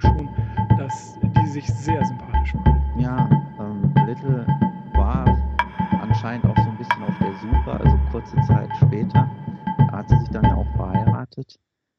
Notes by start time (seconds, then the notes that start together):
0.04 taiko, taiko low-mid, taiko high, high woodblock
0.38 taiko low-mid
0.57 taiko low-mid, taiko high, high woodblock
0.70 taiko low-mid, taiko high, high woodblock
0.89 high woodblock
1.23 taiko low-mid, taiko high
1.36 taiko low-mid, taiko high, high woodblock
1.68 taiko low-mid
1.88 taiko low-mid, taiko high, high woodblock
2.01 taiko high, high woodblock
2.33 taiko, high woodblock
2.54 taiko high
2.66 taiko, taiko mid, taiko high, high woodblock
2.99 taiko mid
3.18 taiko mid, taiko high, high woodblock
3.31 taiko mid, taiko high, high woodblock
3.83 taiko mid, taiko high
3.96 taiko mid, taiko high, high woodblock
4.29 taiko mid
4.48 taiko mid, taiko high, high woodblock
4.62 taiko high, high woodblock
4.94 taiko, high woodblock
5.14 taiko high
5.26 taiko, taiko low-mid, taiko high, high woodblock
5.59 taiko rim
5.79 taiko high, high woodblock
5.91 taiko high, high woodblock
6.10 taiko low-mid, high woodblock
6.44 taiko low-mid, taiko high
6.56 taiko low-mid, taiko high, high woodblock
6.91 taiko rim
7.09 taiko high
7.21 taiko high, high woodblock
7.52 taiko, high woodblock
7.73 taiko high
7.85 taiko, taiko low-mid, taiko mid, taiko high, high woodblock
8.36 taiko low-mid, taiko mid, taiko high, high woodblock
8.49 taiko low-mid, taiko mid, taiko high, high woodblock
8.70 high woodblock
8.82 taiko low-mid, taiko mid
9.02 taiko high
9.14 taiko low-mid, taiko mid, taiko high, high woodblock
9.48 taiko high
9.67 taiko high, high woodblock
9.79 taiko low-mid, taiko mid, taiko high, high woodblock
10.10 taiko, taiko low-mid, taiko mid, high woodblock
10.31 taiko high
10.43 taiko, taiko low-mid, taiko high, high woodblock
10.75 taiko low-mid
10.94 taiko low-mid, taiko high, high woodblock
11.07 taiko low-mid, taiko high, high woodblock